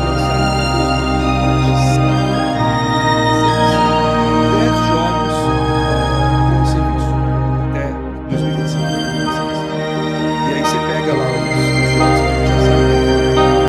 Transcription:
Already playing: double bass section C2, viola section C3 D#4, cello section C3, harp C3 D#4 G4 D#5, french horn section G3 D#4, clarinet D#4, oboe D#5, violin section F5 F6, flute G5
0.12 viola section D#3, harp G3
0.34 viola section G3, harp C4
0.57 viola section D#3, harp G4
0.79 viola section C3, harp D#5
1.01 viola section D#3, harp C5
1.23 viola section G3, harp D#5, violin section D#6
1.44 viola section D#3, harp C5
1.67 viola section C3, harp D#5
1.90 viola section D#3, harp G4
2.12 viola section G3, harp C4, violin section G6
2.35 viola section D#3, harp G3, violin section G#6
2.57 double bass section A#1, cello section A#2, harp A#2, viola section D#3 D#4, clarinet D#4, french horn section D#4, violin section D#5 A#6, oboe D#5, flute A#5
2.61 french horn section D#3
2.80 viola section D#3, harp A#3
3.05 viola section D#3, harp D#4
3.27 viola section D#3, harp G4
3.49 viola section D#3, harp D#5, violin section G#6
3.73 viola section D#3, harp G4, violin section F6
3.97 viola section D#3, harp D#5, violin section G6
4.21 viola section D#3, harp G4
4.45 viola section D#3, harp D#5
4.69 viola section D#3, harp G4
4.95 viola section D#3, harp D#4
5.19 viola section D#3, harp A#3
5.42 double bass section C2, cello section C3, viola section C3, harp C3, flute G#5, violin section G#5 G#6
5.67 viola section D#3, harp C4
5.90 viola section C3, harp D#4
6.15 viola section D#3, harp C4
6.40 viola section C3, harp D#5
6.63 viola section D#3, harp D#4
6.87 viola section C3, harp C5
7.10 viola section D#3, harp D#4
7.36 viola section C3
7.60 viola section D#3, harp D#4
7.85 viola section C3, harp C4
8.08 viola section D#3, harp D#4
8.31 double bass section D#2, harp D#3, timpani D#3, viola section D#3 D#4, cello section D#3, french horn section D#3 D#4, violin section G5 G6
8.55 viola section G3, harp A#3
8.79 viola section D#3, harp D#4, violin section F5
9.03 viola section G3, harp G4
9.26 viola section D#3, clarinet D#4, violin section D#5, oboe D#5, harp G5, flute A#5
9.50 viola section G3, harp G4
9.71 viola section D#3, harp A#4, violin section G5 A#6
9.95 viola section G3, harp G4
10.17 viola section D#3, violin section A#5
10.43 viola section G3, harp G4
10.63 viola section D#3, clarinet D#4, harp D#4, oboe D#5, violin section G5, flute A#5
10.86 viola section G3, harp A#3
11.10 double bass section C2, harp C3, cello section C3, viola section C3, french horn section G4, violin section D#5 C7
11.32 viola section D#3, harp G3
11.54 viola section G3, harp D#4, violin section G5
11.77 viola section D#3, harp G4
11.99 viola section C3, clarinet D#4, oboe D#5, violin section F5, flute G5
12.23 viola section D#3, harp G4
12.46 viola section G3, violin section D#5 G6
12.69 viola section D#3, harp G4
12.92 viola section C3, violin section G5
13.15 viola section D#3, harp G4
13.36 viola section G3, clarinet D#4, harp D#4, oboe D#5, violin section F5, flute G5
13.59 viola section D#3, harp G3

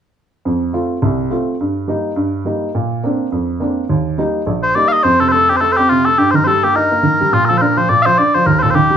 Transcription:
0.45 upright piano F2
0.73 upright piano A3 C4 F4
1.02 upright piano C2
1.30 upright piano A3 C4 F4
1.60 upright piano G2
1.88 upright piano G3 A#3 D#4
2.16 upright piano G2
2.45 upright piano G3 A#3 D#4
2.75 upright piano A#2
3.04 upright piano A#3 C4 D4
3.32 upright piano F2
3.60 upright piano A#3 C4 D4
3.89 upright piano D#2
4.18 upright piano G3 A#3 D#4
4.46 upright piano A#1
4.63 bagpipes C5
4.75 upright piano G3 A#3 D#4, bagpipes D5
4.88 bagpipes F5
4.92 bagpipes D#5
5.03 upright piano F2, bagpipes C5
5.20 upright piano C3, bagpipes A4
5.29 bagpipes A4 C5
5.33 upright piano A3
5.49 upright piano C4, bagpipes G4
5.57 bagpipes C5
5.61 upright piano A3, bagpipes A4
5.72 bagpipes C5
5.77 upright piano C4, bagpipes G4
5.89 upright piano C3, bagpipes F4
6.05 upright piano A3, bagpipes A4
6.18 upright piano G2, bagpipes G4
6.31 upright piano D#3, bagpipes C5
6.35 bagpipes A#4
6.44 upright piano G3, bagpipes A4 C5
6.63 upright piano A#3, bagpipes G4
6.75 upright piano D#4, bagpipes A#4
6.92 upright piano A#3
7.03 upright piano D#3
7.21 upright piano G3
7.33 upright piano A#2, bagpipes F4
7.45 bagpipes A#4
7.49 upright piano F3, bagpipes A4
7.58 upright piano D4, bagpipes A#4 C5
7.77 upright piano F3, bagpipes C5
7.89 upright piano A#2, bagpipes D5
8.02 upright piano F3, bagpipes C5 F5
8.18 upright piano D4, bagpipes D5
8.35 upright piano F3, bagpipes C5
8.46 upright piano D#2, bagpipes A#4
8.59 bagpipes A4 C5
8.63 upright piano A#2
8.71 bagpipes C5
8.75 upright piano D#3, bagpipes G4
8.90 upright piano G3

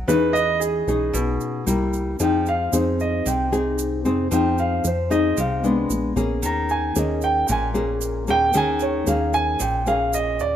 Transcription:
0.08 analog synth bass E2, nylon-string guitar E3 C#4 D#4 G#4, grand piano B4, shaker
0.33 grand piano D#5, shaker
0.60 grand piano G#4, shaker
0.87 analog synth bass B1, nylon-string guitar C#4 D#4 G#4, shaker
1.13 analog synth bass B1, nylon-string guitar B2, shaker
1.41 shaker
1.66 analog synth bass C2, nylon-string guitar G3 A#3 E4, shaker
1.93 shaker
2.20 analog synth bass F2, nylon-string guitar F3 C4 D#4 G#4, grand piano G5, shaker
2.46 grand piano F5, shaker
2.72 analog synth bass F2, nylon-string guitar C4 D#4 G#4, grand piano C5, shaker
3.00 grand piano D#5, shaker
3.26 analog synth bass C2, nylon-string guitar C3, grand piano G5, shaker
3.52 nylon-string guitar C4 D#4 G#4, shaker
3.78 shaker
4.05 analog synth bass F2, nylon-string guitar C4 D#4 G#4, shaker
4.31 analog synth bass F2, nylon-string guitar F3 C4 D#4 G#4, grand piano G5, shaker
4.58 grand piano F5, shaker
4.84 analog synth bass F2, grand piano C5, shaker
5.10 nylon-string guitar C4 D#4 G#4, grand piano D#5, shaker
5.37 analog synth bass C2, nylon-string guitar C3, grand piano F5, shaker
5.63 nylon-string guitar G#3 B3 D4, shaker
5.90 analog synth bass A#1, shaker
6.16 analog synth bass A#1, nylon-string guitar A#3 C#4 G#4, shaker
6.42 analog synth bass D#2, nylon-string guitar D#3, grand piano A#5, shaker
6.69 grand piano G#5, shaker
6.95 analog synth bass D#2, nylon-string guitar A#3 C#4 G#4, grand piano D#5, shaker
7.21 grand piano G5, shaker
7.47 analog synth bass A#1, nylon-string guitar A#2, grand piano G5, shaker
7.52 grand piano G#5
7.74 nylon-string guitar A#3 C#4 G#4, shaker
8.01 shaker
8.27 analog synth bass D#2, nylon-string guitar A#3 C#4 G#4, grand piano G5, shaker
8.53 analog synth bass D#2, nylon-string guitar D#3 A#3 C#4 G#4, grand piano G#5, shaker
8.80 grand piano C#5, shaker
9.07 analog synth bass D#2, nylon-string guitar A#3 C#4 G#4, grand piano F5, shaker
9.33 grand piano G#5, shaker
9.59 analog synth bass A#1, nylon-string guitar A#2, grand piano G5, shaker
9.86 nylon-string guitar A#3 C#4 G#4, grand piano F5, shaker
10.13 grand piano D#5, shaker
10.39 analog synth bass D#2, grand piano D5, shaker

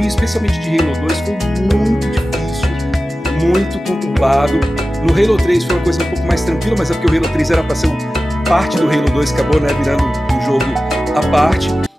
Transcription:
Already playing: fingered electric bass B1, upright piano E3 B3 D#4 G#4, clean electric guitar E3 G#3 B3 D#4
0.03 shaker
0.18 fingered electric bass E2, clean electric guitar B3, kick, closed hi-hat, shaker
0.33 shaker
0.48 fingered electric bass E3, clean electric guitar D#4, kick, closed hi-hat, shaker
0.64 shaker
0.78 fingered electric bass E2, clean electric guitar B3, cross-stick, closed hi-hat, shaker
0.94 shaker
1.09 clean electric guitar D#4, cross-stick, closed hi-hat, shaker
1.25 shaker
1.40 fingered electric bass B1, clean electric guitar G#3, closed hi-hat, shaker
1.56 shaker
1.69 fingered electric bass C#2, clean electric guitar C#3, upright piano E3 B3 C#4, kick, closed hi-hat, shaker
1.74 upright piano G#4
1.86 shaker
2.02 clean electric guitar B3, closed hi-hat, shaker
2.17 fingered electric bass B1, kick, cross-stick, shaker
2.33 fingered electric bass G#1, clean electric guitar E4, cross-stick, closed hi-hat, shaker
2.48 shaker
2.63 fingered electric bass C#2, clean electric guitar B3, kick, cross-stick, closed hi-hat, shaker
2.79 shaker
2.93 fingered electric bass C#3, clean electric guitar E4, kick, closed hi-hat, shaker
3.10 shaker
3.25 fingered electric bass C#2, clean electric guitar B3, cross-stick, closed hi-hat, shaker
3.40 shaker
3.54 clean electric guitar E4, cross-stick, closed hi-hat, shaker
3.71 shaker
3.85 clean electric guitar G#3, closed hi-hat, shaker
4.02 shaker
4.14 fingered electric bass C#2, clean electric guitar C#3, upright piano B3 C#4 E4, kick, closed hi-hat, shaker
4.19 upright piano G#4
4.32 shaker
4.46 clean electric guitar B3, closed hi-hat, shaker
4.62 fingered electric bass A1, kick, cross-stick, shaker
4.76 fingered electric bass G#1, clean electric guitar E4, cross-stick, closed hi-hat, shaker
4.94 shaker
5.08 fingered electric bass B1, clean electric guitar B3, kick, closed hi-hat, shaker
5.24 shaker
5.39 clean electric guitar E4, kick, closed hi-hat, shaker
5.54 fingered electric bass B2, shaker
5.69 fingered electric bass B1, clean electric guitar B3, cross-stick, closed hi-hat, shaker
5.85 fingered electric bass D#2, shaker
6.00 clean electric guitar E4, cross-stick, closed hi-hat, shaker
6.16 fingered electric bass C#2, shaker
6.29 fingered electric bass B1, clean electric guitar B2, upright piano F#3 B3 D#4, kick, closed hi-hat, shaker
6.34 upright piano A4
6.46 shaker
6.61 clean electric guitar B2, analog synth pad A4 D#5 B5, closed hi-hat, shaker
6.77 shaker
6.92 clean electric guitar A3, closed hi-hat, shaker
7.07 fingered electric bass A1, kick, cross-stick, shaker
7.23 fingered electric bass F#1, clean electric guitar D#4, cross-stick, closed hi-hat, shaker
7.39 shaker
7.54 fingered electric bass B1, clean electric guitar A3, kick, cross-stick, closed hi-hat, shaker
7.70 shaker
7.84 fingered electric bass B2, clean electric guitar D#4, kick, closed hi-hat, shaker
8.00 shaker
8.15 fingered electric bass C#2, clean electric guitar A3, cross-stick, closed hi-hat, shaker
8.30 shaker
8.46 clean electric guitar D#4, cross-stick, closed hi-hat, shaker
8.61 shaker
8.74 upright piano F#3 B3 D#4, clean electric guitar F#3, closed hi-hat, shaker
8.79 upright piano A4
8.92 shaker
9.07 fingered electric bass B1, clean electric guitar B2, kick, closed hi-hat, shaker
9.22 shaker
9.38 clean electric guitar A3, closed hi-hat, shaker
9.52 fingered electric bass B1, kick, cross-stick, shaker
9.68 fingered electric bass F#1, clean electric guitar D#4, cross-stick, closed hi-hat, shaker
9.84 shaker
9.99 fingered electric bass B1, clean electric guitar A3, upright piano B5, kick, closed hi-hat, shaker
10.14 shaker
10.29 fingered electric bass B2, clean electric guitar D#4, upright piano G#5, kick, closed hi-hat, shaker
10.45 shaker
10.60 fingered electric bass B1, clean electric guitar A3, cross-stick, closed hi-hat, shaker
10.75 upright piano F#5, shaker
10.91 clean electric guitar D#4, upright piano F#4 D#5, cross-stick, closed hi-hat, shaker
11.07 upright piano D#4 B4, shaker
11.22 fingered electric bass E1, clean electric guitar F#3, upright piano C#4 A4, closed hi-hat, shaker
11.37 upright piano A3 F#4, shaker
11.50 fingered electric bass F#1, clean electric guitar F#2, upright piano F#3 C#4 E4, analog synth pad A4 F#5 E6, kick, closed hi-hat, shaker
11.56 upright piano A4
11.68 shaker
11.83 clean electric guitar A3

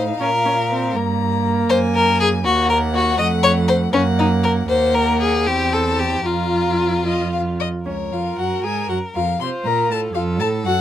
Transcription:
Already playing: cello A2, viola D#4, violin F5
0.19 cello A#2, viola C#4, violin A#4
0.46 viola C#4
0.71 viola C4
0.95 cello G2, viola A#3, violin A#5
1.69 cello F#2, violin C5 G#5
1.95 violin A#4
2.20 violin G#4
2.45 cello D#2, viola A#3, violin F#4 F#5
2.70 violin A#4
2.95 violin F#4
3.18 cello F2, viola A3, violin D#5
3.43 violin C#5
3.68 violin C5
3.93 cello F#2, viola A#3, violin C#4 F#5
4.19 violin D#4
4.43 violin A#4
4.68 cello D#2, viola A#3, violin C5 F#5
4.94 violin A#4
5.21 violin G#4
5.46 cello E2, viola C4, violin G4 G5
5.73 violin A4
5.86 violin A5
5.99 violin G4
6.25 cello F2, viola F4, violin F4 A#5
7.05 viola F4, violin D#5
7.33 violin F5
7.60 violin D#5
7.84 cello C#2, viola C#4, violin A#4 C#5
8.11 cello F2, viola F4, violin F5
8.37 cello F#2, viola F#4, violin F#5
8.63 cello G#2, viola G#4, violin G#5
8.89 cello F#2, viola F#4, violin F#5
9.14 cello F2, viola F4, violin F5
9.40 cello C3, violin F4 C6, viola C5
9.64 cello A#2, viola A#4, violin A#5
9.90 cello A2, viola A4, violin A5
10.15 cello F2, viola F4, violin A4 F5
10.40 cello A2, viola A4, violin A5
10.65 cello F#2, viola F#4, violin F#5

